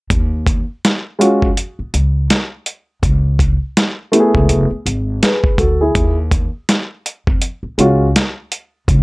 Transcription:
0.10 upright bass D#2, kick, closed hi-hat
0.47 kick, closed hi-hat
0.85 snare, closed hi-hat
1.19 grand piano G#3 C#4 F4 F#4, closed hi-hat
1.42 upright bass F2, kick
1.57 closed hi-hat
1.79 muted upright bass stroke
1.94 upright bass C#2, closed hi-hat
2.30 snare, closed hi-hat
2.66 closed hi-hat
3.02 upright bass C#2, kick, closed hi-hat
3.39 kick, closed hi-hat
3.77 snare, closed hi-hat
4.12 grand piano A3 B3 E4 G4, closed hi-hat
4.20 grand piano G#4
4.34 upright bass C#2, kick
4.49 upright bass F#1, closed hi-hat
4.70 muted upright bass stroke
4.86 upright bass G#1, closed hi-hat
5.22 grand piano G#4 B4, snare, closed hi-hat
5.44 kick
5.58 upright bass D2, grand piano F#4 A4, kick, closed hi-hat
5.81 grand piano E4 G#4
5.95 upright bass D#2, kick, closed hi-hat
6.31 kick, closed hi-hat
6.69 snare, closed hi-hat
7.06 closed hi-hat
7.27 upright bass F2, kick
7.42 closed hi-hat
7.63 muted upright bass stroke
7.78 upright bass C#2, grand piano G#3 C#4 F4 F#4, closed hi-hat
8.16 snare, closed hi-hat
8.52 closed hi-hat
8.88 upright bass C#2, kick, closed hi-hat

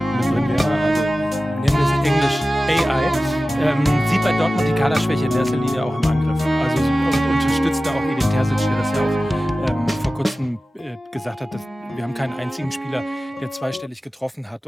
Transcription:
Already playing: fingered electric bass G#1, steel-string acoustic guitar G#2 F4, cello C4, analog synth pad F4 F5 G#5 C#6
0.21 fingered electric bass G#1, steel-string acoustic guitar C#4, closed hi-hat
0.26 cello C#4
0.58 fingered electric bass G#1, steel-string acoustic guitar G#2, analog synth pad D#4 D#5 G#5 C6, kick, cross-stick, closed hi-hat
0.62 cello D#4
0.94 steel-string acoustic guitar D#4, closed hi-hat
1.31 steel-string acoustic guitar C4, closed hi-hat
1.66 fingered electric bass C#2, steel-string acoustic guitar C#3, analog synth pad F4 C#6, cello F4, kick, closed hi-hat
2.03 steel-string acoustic guitar D#4, cello G#4, closed hi-hat
2.21 steel-string acoustic guitar F4
2.41 fingered electric bass C#2, cello G#4, closed hi-hat
2.76 fingered electric bass C#2, steel-string acoustic guitar C#3, cello F4, cross-stick, closed hi-hat
2.84 cello D#4
2.91 cello F4
3.13 steel-string acoustic guitar C3, cello D#4, closed hi-hat
3.48 steel-string acoustic guitar A#2, cello C#4, closed hi-hat
3.85 fingered electric bass A1, steel-string acoustic guitar A2 A3 C#4, analog synth pad E4 A4 F#5, cello F#4, kick, closed hi-hat
4.22 steel-string acoustic guitar C#4, closed hi-hat
4.58 fingered electric bass A1, steel-string acoustic guitar C#4, clarinet A4, closed hi-hat
4.94 fingered electric bass A1, steel-string acoustic guitar A2, clarinet F#4, cross-stick, closed hi-hat
5.30 steel-string acoustic guitar B2, closed hi-hat
5.66 steel-string acoustic guitar C#3, closed hi-hat
6.02 fingered electric bass D#2, steel-string acoustic guitar D#3, analog synth pad D#4 A#4 G5, kick, closed hi-hat
6.39 cello D#4, steel-string acoustic guitar G4, closed hi-hat
6.76 fingered electric bass D#2, cello C#4, steel-string acoustic guitar C#4, closed hi-hat
7.12 fingered electric bass D#2, steel-string acoustic guitar G4, cross-stick, closed hi-hat
7.48 steel-string acoustic guitar A#4, closed hi-hat
7.83 cello C#4, steel-string acoustic guitar G4, closed hi-hat
8.20 fingered electric bass G#1, steel-string acoustic guitar G#2, cello C4, analog synth pad D#4 C5 G#5 C6, kick, closed hi-hat
8.58 steel-string acoustic guitar D#4, closed hi-hat
8.94 fingered electric bass G#1, steel-string acoustic guitar C4, clarinet G#4, closed hi-hat
9.30 fingered electric bass G#1, steel-string acoustic guitar G#2, clarinet F4, kick
9.49 kick
9.67 steel-string acoustic guitar A#2, clarinet D#4, kick
9.88 snare
10.04 steel-string acoustic guitar C3, kick
10.25 snare
10.42 steel-string acoustic guitar C#3
10.79 steel-string acoustic guitar F4
11.16 steel-string acoustic guitar G#4
11.51 steel-string acoustic guitar G#3, cello G#3
11.89 cello A#3, steel-string acoustic guitar F4
12.26 cello C4, steel-string acoustic guitar G#4
12.59 steel-string acoustic guitar F#3, cello D#4
12.64 cello C#4
13.00 steel-string acoustic guitar C#5
13.37 steel-string acoustic guitar C#5
13.73 steel-string acoustic guitar F#4

